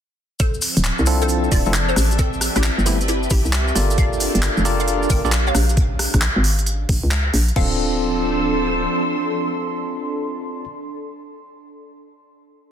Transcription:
0.40 string machine F3 C4 A4 E5, analog synth pad C4, synth pluck A4 C5, kick, closed hi-hat, cabasa
0.54 cabasa
0.62 open hi-hat, cabasa
0.76 fm bass D1, analog synth pad F3 A5, closed hi-hat, cabasa
0.84 clap, closed hi-hat, cabasa
0.98 fm bass C2, cabasa
1.06 tine electric piano C4 D4 E4 F4 A4, open hi-hat, cabasa
1.22 synth pluck A4 C5, analog synth pad D5, closed hi-hat, cabasa
1.28 closed hi-hat, cabasa
1.44 cabasa
1.52 fm bass D1, synth pluck F4 D5, kick, open hi-hat, cabasa
1.65 fm bass F1, tine electric piano C4 D4 E4 F4 A4, cabasa
1.74 clap, closed hi-hat, cabasa
1.89 synth pluck A4 C5, cabasa
1.96 fm bass A1, cross-stick, open hi-hat, cabasa
2.11 closed hi-hat, cabasa
2.19 synth pluck C4 A4, string machine G4 B4, kick, closed hi-hat, cabasa
2.32 analog synth pad G4, cabasa
2.41 cross-stick, open hi-hat, cabasa
2.56 fm bass A1, synth pluck E4 G4, cross-stick, closed hi-hat, cabasa
2.64 clap, closed hi-hat, cabasa
2.78 fm bass G1, cabasa
2.86 tine electric piano G3 A3 B3 C4 E4, synth pluck E4 G4, open hi-hat, cabasa
2.90 analog synth pad E5
3.01 closed hi-hat, cabasa
3.08 synth pluck E4 G4, closed hi-hat, cabasa
3.23 cabasa
3.30 fm bass A1, synth pluck E4 G4, kick, open hi-hat, cabasa
3.45 fm bass C2, cabasa
3.53 clap, closed hi-hat, cabasa
3.68 cabasa
3.75 fm bass G1, string machine A#3 D4 F4 A5, analog synth pad D4, tine electric piano F4 G4 A4 A#4 D5, open hi-hat, cabasa
3.90 closed hi-hat, cabasa
3.98 synth pluck D5 F5, kick, closed hi-hat, cabasa
4.13 cabasa
4.20 analog synth pad F5, open hi-hat, cabasa
4.35 fm bass G1, closed hi-hat, cabasa
4.43 clap, closed hi-hat, cabasa
4.57 fm bass F1, cabasa
4.65 tine electric piano F4 G4 A4 A#4 D5, open hi-hat, cabasa
4.80 synth pluck D5 F5, closed hi-hat, cabasa
4.88 closed hi-hat, cabasa
5.03 cabasa
5.10 fm bass G1, synth pluck A#4 G5, kick, open hi-hat, cabasa
5.24 fm bass A#1, tine electric piano F4 G4 A4 A#4 D5, cabasa
5.32 clap, closed hi-hat, cabasa
5.47 synth pluck C#5 F5, cabasa
5.55 fm bass A#1, analog synth pad C#4, cross-stick, open hi-hat, cabasa
5.68 analog synth pad G#4, closed hi-hat, cabasa
5.77 kick, closed hi-hat
5.99 cross-stick, open hi-hat
6.14 fm bass A#1, kick, cross-stick, closed hi-hat
6.22 clap, closed hi-hat
6.36 fm bass G#1
6.44 open hi-hat
6.59 closed hi-hat
6.66 closed hi-hat
6.89 fm bass A#1, kick, open hi-hat
7.03 fm bass C#2
7.11 clap, closed hi-hat
7.34 fm bass A#1, open hi-hat
7.48 closed hi-hat
7.56 fm bass D1, string machine F3 C4 A4 E6, tine electric piano C4 D4 F4 A4, analog synth pad D4, synth pluck F5, kick, crash
7.65 analog synth pad A4
7.77 analog synth pad C6

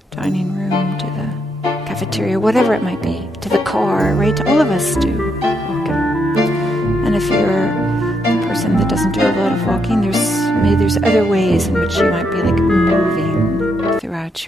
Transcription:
0.11 harp D3 D4
0.17 harp F4 A4
0.22 cello section D3, triangle
0.70 viola section D4, violin section F4 A4
1.18 cello section A2
1.63 viola section D4, violin section F4 A4
1.93 harp A2
1.97 harp C#4
2.02 harp G4
2.06 harp A#4
2.10 cello section A2
2.57 viola section C#4, violin section G4 A#4
3.04 cello section E2
3.51 viola section C#4, violin section G4 A#4
3.74 clarinet F4
3.82 harp D3
3.87 harp A3
3.91 harp F4
3.96 harp A4
4.00 double bass section D2, cello section D3, triangle
4.23 clarinet A4
4.47 viola section A3, clarinet G4, violin section D5 F5
4.73 clarinet F4
4.77 harp C#3
4.82 harp A3
4.86 harp G4
4.90 harp A4
4.95 double bass section C#2, cello section C#3, clarinet E4
5.19 clarinet G4
5.42 viola section A3, clarinet F4, violin section E5 G5
5.66 clarinet E4
5.72 harp D3
5.76 harp F3
5.81 harp F4
5.85 double bass section D2, harp A4
5.90 cello section D3, clarinet D4
6.14 clarinet E4
6.36 viola section A3, clarinet F4, violin section D5 F5
6.84 double bass section A1, cello section A2
7.30 viola section A3, violin section D5 F5
7.55 clarinet D4
7.60 harp A#2
7.65 harp F3
7.69 harp F4
7.74 double bass section A#1, cello section A#2, harp A#4
8.01 clarinet F4
8.24 viola section A#3, clarinet E4, violin section D5 F5
8.49 clarinet D4
8.55 harp A2
8.60 harp F3
8.64 harp F4
8.69 double bass section A1, cello section A2, clarinet C4, harp D#5
8.96 clarinet D#4
9.19 viola section C4, clarinet D4, violin section D#5 F5
9.44 clarinet C4
9.49 harp A#2
9.53 harp F3
9.58 harp F4
9.63 double bass section A#1, cello section A#2, clarinet A#3, harp D5
9.90 clarinet C4
10.12 viola section A#3, clarinet D4, violin section D5 F5
10.59 double bass section F1, cello section F2
11.05 viola section A#3, violin section D5 F5
11.34 harp E2
11.39 harp G3
11.43 harp E4
11.48 double bass section E1, cello section E2, harp D5
11.75 clarinet A#4
11.98 viola section G3, clarinet A4, violin section D5 E5
12.23 clarinet G4
12.27 harp E2
12.31 harp G#3
12.36 harp E4
12.41 double bass section E1, cello section E2, harp D5
12.45 clarinet E4
12.69 clarinet G#4
12.90 viola section G#3, clarinet F#4, violin section D5 E5
13.19 harp A2
13.24 harp G3
13.28 harp E4
13.33 double bass section A1, cello section A2, harp C#5
13.60 clarinet A#4
13.83 viola section G3, clarinet A4, violin section C#5 E5

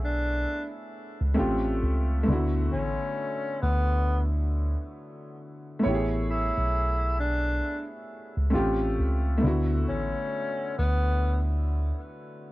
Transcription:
Already playing: tine electric piano B1, upright piano A3 B3 E4 G#4 C#5
0.04 tenor saxophone D4
1.21 tine electric piano C#2
1.34 upright piano A3 C4 C#4 F4
1.39 tine electric piano A1, upright piano G4
1.83 tine electric piano C#2
2.23 upright piano A3 B3
2.28 tine electric piano D2, upright piano D3 E4
2.32 upright piano F#4
2.72 tine electric piano A1, tenor saxophone C#4
3.62 tine electric piano D2, tenor saxophone B3
5.79 upright piano A3 B3
5.84 tine electric piano A1, upright piano E4 C#5
5.88 upright piano G4
5.95 upright piano G#4
6.30 tenor saxophone E4
6.58 tine electric piano B1
7.20 tenor saxophone D4
8.37 tine electric piano C#2
8.50 upright piano A3 C4 C#4 F4
8.55 tine electric piano A1, upright piano G4
9.00 tine electric piano C#2
9.38 upright piano A3 B3
9.42 tine electric piano D2, upright piano D3 E4
9.47 upright piano F#4
9.88 tine electric piano A1, tenor saxophone C#4
10.78 tine electric piano D2, tenor saxophone B3

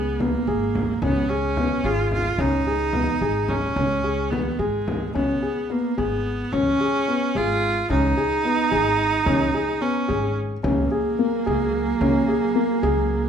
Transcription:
Already playing: upright bass C#2, viola B3, felt piano G#4
0.20 viola A#3, felt piano B3, frame drum
0.47 upright bass G#1, felt piano G#4
0.75 frame drum
1.02 upright bass C#2, viola B3, felt piano C#4, frame drum
1.29 viola C#4, felt piano G#4
1.57 felt piano B3, frame drum
1.84 upright bass G#1, viola F4, felt piano G#4
2.11 viola F4, frame drum
2.38 upright bass C#2, felt piano C#4, viola D#4, frame drum
2.67 felt piano G#4
2.93 felt piano B3, frame drum
3.21 upright bass G#1, felt piano G#4
3.48 viola C#4, frame drum
3.76 upright bass C#2, felt piano C#4, frame drum
4.04 felt piano G#4
4.31 viola B3, felt piano B3, frame drum
4.58 upright bass G#1, viola G#3, felt piano G#4, frame drum
4.88 frame drum
5.14 upright bass C#2, viola B3, felt piano C#4, frame drum
5.42 felt piano G#4
5.70 viola A#3, felt piano B3
5.97 upright bass G#1, viola B3, felt piano G#4, frame drum
6.52 upright bass C#2, viola C#4, felt piano C#4, frame drum
6.80 felt piano G#4
7.08 felt piano B3
7.35 upright bass G#1, viola F4, felt piano G#4, frame drum
7.90 upright bass C#2, felt piano C#4, viola D#4, frame drum
8.17 felt piano G#4
8.44 felt piano B3
8.71 upright bass G#1, felt piano G#4, frame drum
9.26 upright bass C#2, felt piano C#4, frame drum
9.54 felt piano G#4
9.81 felt piano B3, viola C#4
10.08 upright bass G#1, felt piano G#4, frame drum
10.63 upright bass C#2, ambient pad F#3 A#3 G#4, viola A#3, felt piano C#4, frame drum
10.91 felt piano G#4
11.19 felt piano A#3
11.46 upright bass C#2, felt piano G#4, frame drum
12.01 upright bass C#2, felt piano C#4, frame drum
12.28 felt piano G#4
12.55 felt piano A#3
12.83 upright bass C#2, felt piano G#4, frame drum

